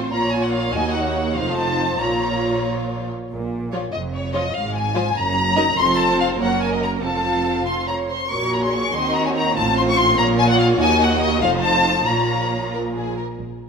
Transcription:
Already playing: double bass section A1, cello section A2, viola section C4 F4, violin section F4 C5
0.12 double bass section A#1, cello section A#2, viola section A#3 F4, violin section F4 C#5 A#5
0.32 violin section G#5
0.42 violin section F#5
0.51 violin section F5
0.72 double bass section D#2, cello section D#2, viola section A#3 D#4, violin section F#4 D#5 G#5
0.93 violin section F#5
1.03 violin section C#5
1.35 double bass section F1, cello section F2, viola section F3 D#4, violin section F4 C5 F5
1.57 violin section A5
2.00 double bass section A#1, cello section A#2, viola section F3 F4, violin section F4 C#5 A#5
3.30 double bass section A#1, cello section A#2
3.73 viola section F3 F4, violin section F4 C#5
3.92 double bass section F1, cello section F2, violin section D#5
4.13 violin section C#5
4.34 viola section F3 F4, violin section F4 C#5 D#5
4.54 double bass section G#1, cello section G#2, violin section F5
4.76 violin section G#5
4.95 viola section F3 F4, violin section F4 C5
5.15 double bass section F#1, cello section F#2, violin section A#5
5.56 viola section F#3 D#4, violin section A#4 D#5
5.77 double bass section F1, cello section F2, viola section C4 F4, violin section A4 C5 C6
5.99 violin section A5
6.20 violin section F5
6.39 double bass section F#1, cello section F#2, viola section A#3 A#4, violin section A#4 C#5 F#5
6.61 violin section G#5
6.72 violin section D#5
6.83 violin section A#5
7.02 double bass section F1, cello section F2, viola section C4 F4, violin section A4 F5 A5
7.66 violin section F4 C6
7.87 violin section C#5 A#5
8.10 violin section C5 C6
8.31 double bass section A#1, cello section A#2, viola section A#3 F#4, violin section A#4 C#5 C#6
8.53 violin section A#5
8.62 violin section G#4 C6
8.74 violin section C#6
8.93 double bass section D#2, cello section D#3, viola section C4 D#4, violin section F#4 D#5 C6
9.15 violin section A#5
9.25 violin section C#5 G#5
9.35 violin section A#5
9.56 double bass section A1, cello section A2, viola section C4 F4, violin section F4 C5 A5
9.78 violin section C6
9.88 violin section C#6
9.97 violin section C6
10.17 double bass section A#1, cello section A#2, viola section A#3 F4, violin section F4 C#5 A#5
10.38 violin section G#5
10.50 violin section F#5
10.59 violin section F5
10.79 double bass section D#2, cello section D#2, viola section A#3 D#4, violin section F#4 D#5 G#5
11.01 violin section F#5
11.22 violin section D#5
11.41 double bass section F1, cello section F2, viola section F3 D#4, violin section F4 C5 F5
11.62 violin section A5
12.07 double bass section A#1, cello section A#2, viola section F3 F4, violin section F4 C#5 A#5
12.74 violin section A#4
12.95 violin section G#4
13.18 violin section A#4
13.38 double bass section A#1

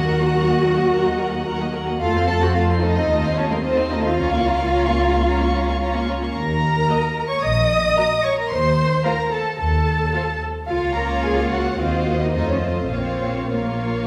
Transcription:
Already playing: double bass section D#2, cello section F#4, violin section F#5
0.07 viola section F#3 A#4, violin section F#5 A#5
0.21 viola section A#3 F#4, violin section D#5 F#5
0.35 viola section F#3 A#4, violin section F#5 A#5
0.49 viola section A#3 F#4, violin section D#5 F#5
0.62 viola section F#3 A#4, violin section F#5 A#5
0.76 viola section A#3 F#4, violin section D#5 F#5
0.91 viola section F#3 A#4, violin section F#5 A#5
1.04 viola section A#3 F#4, violin section D#5 F#5
1.18 viola section F#3 A#4, violin section F#5 A#5
1.31 viola section A#3 F#4, violin section D#5 F#5
1.46 viola section F#3 A#4, violin section F#5 A#5
1.59 viola section A#3 F#4, violin section D#5 F#5
1.74 viola section F#3 A#4, violin section F#5 A#5
1.87 viola section A#3 F#4, violin section D#5 F#5
2.01 double bass section F2, viola section A3 F4, cello section F4, violin section A4 F5 A5
2.14 viola section C4 A4, violin section C5 C6
2.28 viola section A3 F4, cello section A4, violin section A4 A5
2.42 viola section C4 A4, cello section F#4, violin section C5 F#5 C6
2.54 viola section A3 F4, cello section F4, violin section A4 F5 A5
2.69 viola section C4 A4, violin section C5 C6
2.82 viola section A3 F4, cello section D#4, violin section A4 D#5 A5
2.96 viola section C4 A4, violin section C5 C6
3.10 double bass section D#2, viola section A3 F4, violin section D#5 A5
3.23 viola section C4 D#4, violin section F5 C6
3.36 viola section A3 F4, cello section C#4, violin section C#5 D#5 A5
3.50 cello section A#3, viola section C4 D#4, violin section A#4 F5 C6
3.63 viola section A3 F4, cello section C4, violin section C5 D#5 A5
3.77 viola section C4 D#4, violin section F5 C6
3.90 viola section A3 F4, cello section D#4, violin section D#5 A5
4.04 viola section C4 D#4, cello section F4, violin section F5 C6
4.18 double bass section C#2, viola section C#4 F4, violin section C#5 A#5
4.32 viola section A#3 C#4, violin section F5 C#6
4.45 viola section C#4 F4, violin section C#5 A#5
4.59 viola section A#3 C#4, violin section F5 C#6
4.73 viola section C#4 F4, violin section C#5 A#5
4.86 viola section A#3 C#4, violin section F5 C#6
5.00 viola section C#4 F4, violin section C#5 A#5
5.14 viola section A#3 C#4, violin section F5 C#6
5.27 viola section C#4 F4, violin section C#5 A#5
5.40 viola section A#3 C#4, violin section F5 C#6
5.53 viola section C#4 F4, violin section C#5 A#5
5.67 viola section A#3 C#4, violin section F5 C#6
5.80 viola section C#4 F4, violin section C#5 A#5
5.93 viola section A#3 C#4, violin section F5 C#6
6.08 viola section C#4 F4, violin section C#5 A#5
6.21 viola section A#3 C#4, violin section F5 C#6
6.36 double bass section D#2, cello section A#4, violin section A#5
6.89 viola section A#3 F#4, violin section D#5 A#5
7.30 cello section C#5, violin section C#6
7.43 double bass section A#1, cello section D#5, violin section D#6
7.96 viola section A#3 F#4, violin section D#5 A#5
8.24 cello section C#5, violin section C#6
8.38 cello section A#4, violin section A#5
8.50 double bass section D#2, cello section C5, violin section C6
9.05 viola section A3 F4, cello section A#4, violin section C5 F5 A#5
9.32 cello section A4, violin section A5
9.59 double bass section D#2, cello section A4, violin section A5
10.14 viola section A3 F4, violin section C5 F5
10.68 double bass section C#2, viola section A#3 F4, cello section F4, violin section C#5 F5
10.95 cello section A#4, violin section A#5
11.23 cello section G#4, violin section G#5
11.36 cello section F4, violin section F5
11.50 cello section F#4, violin section F#5
11.78 double bass section D#2, viola section C4 F#4, cello section F4, violin section C5 D#5 F5
12.06 viola section A#3
12.21 cello section D#4, violin section D#5
12.34 double bass section F2, viola section A3 F4, cello section D#4, violin section C5 D#5
12.49 cello section C#4, violin section C#5
12.63 cello section C4, violin section C5
12.92 double bass section A#1, viola section A#3 F4, cello section C4, violin section C5 C#5 F5
13.52 viola section A#3 F4, cello section A#3, violin section A#4 C#5 F5

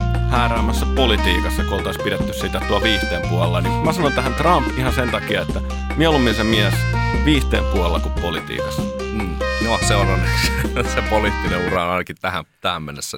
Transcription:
Already playing: upright bass A#1, cuban tres F4
0.15 high bongo, long guiro, maracas
0.35 cuban tres A#3, high bongo, maracas
0.55 upright bass C2, high bongo, low bongo, short guiro, claves, maracas
0.76 cuban tres G4, short guiro, maracas
0.97 cuban tres C4, muted trumpet A#4, high bongo, long guiro, maracas
1.17 cuban tres D#4, muted trumpet D#5, high bongo, claves, maracas
1.38 high bongo, short guiro, maracas
1.58 upright bass D2, cuban tres G#4, high bongo, short guiro, maracas
1.79 high bongo, long guiro, claves, maracas
1.99 cuban tres C5, high bongo, maracas
2.20 upright bass C2, high bongo, low bongo, short guiro, maracas
2.41 cuban tres G4, short guiro, maracas
2.61 muted trumpet D#5, high bongo, long guiro, claves, maracas
2.82 cuban tres C5, muted trumpet G5, high bongo, maracas
3.02 high bongo, short guiro, maracas
3.22 upright bass A#1, cuban tres F4, high bongo, short guiro, claves, maracas
3.43 high bongo, long guiro, maracas
3.64 cuban tres A#3, high bongo, maracas
3.84 upright bass C2, high bongo, low bongo, short guiro, claves, maracas
3.97 muted trumpet D#5
4.05 cuban tres G4, muted trumpet G5, short guiro, maracas
4.18 muted trumpet F5
4.26 cuban tres C4, muted trumpet D#5, high bongo, long guiro, maracas
4.46 cuban tres D#4, high bongo, claves, maracas
4.59 muted trumpet C5
4.67 muted trumpet A#4, high bongo, short guiro, maracas
4.81 muted trumpet D4
4.87 upright bass D2, muted trumpet G4, cuban tres G#4, high bongo, short guiro, maracas
5.01 muted trumpet A#4
5.08 muted trumpet G#4, high bongo, long guiro, claves, maracas
5.21 muted trumpet C4
5.29 cuban tres C5, high bongo, maracas
5.49 upright bass C2, high bongo, low bongo, short guiro, maracas
5.70 cuban tres G4, short guiro, maracas
5.90 high bongo, long guiro, claves, maracas
6.11 cuban tres C5, muted trumpet D#5, high bongo, maracas
6.31 high bongo, short guiro, maracas
6.51 upright bass A#1, cuban tres F4, high bongo, short guiro, claves, maracas
6.73 muted trumpet C5, high bongo, long guiro, maracas
6.93 cuban tres A#3, muted trumpet A#4, high bongo, maracas
7.13 upright bass C2, high bongo, low bongo, short guiro, claves, maracas
7.34 cuban tres G4, short guiro, maracas
7.55 cuban tres C4, high bongo, long guiro, maracas
7.76 cuban tres D#4, high bongo, claves, maracas
7.96 high bongo, short guiro, maracas
8.16 upright bass D2, cuban tres G#4, high bongo, short guiro, maracas
8.37 high bongo, long guiro, claves, maracas
8.58 cuban tres C5, high bongo, maracas
8.78 upright bass C2, high bongo, low bongo, short guiro, maracas
8.99 cuban tres G4, short guiro, maracas
9.20 high bongo, long guiro, claves, maracas
9.40 cuban tres C5, muted trumpet D#5, high bongo, maracas
9.61 high bongo, short guiro, maracas
9.81 upright bass A#1, cuban tres F4, high bongo, short guiro, claves, maracas
10.02 muted trumpet C5, high bongo, long guiro, maracas
10.23 cuban tres A#3, muted trumpet A#4, high bongo, maracas
10.44 upright bass C2, high bongo, low bongo, short guiro, claves, maracas
10.64 cuban tres G4, high bongo, short guiro, maracas
10.85 cuban tres C4, muted trumpet D#4, high bongo, long guiro, maracas
11.06 cuban tres D#4, high bongo, claves, maracas
11.26 muted trumpet G4, high bongo, short guiro, maracas
11.46 upright bass D2, cuban tres G#4, muted trumpet A#4, high bongo, short guiro, maracas
11.68 muted trumpet C5, high bongo, long guiro, claves, maracas

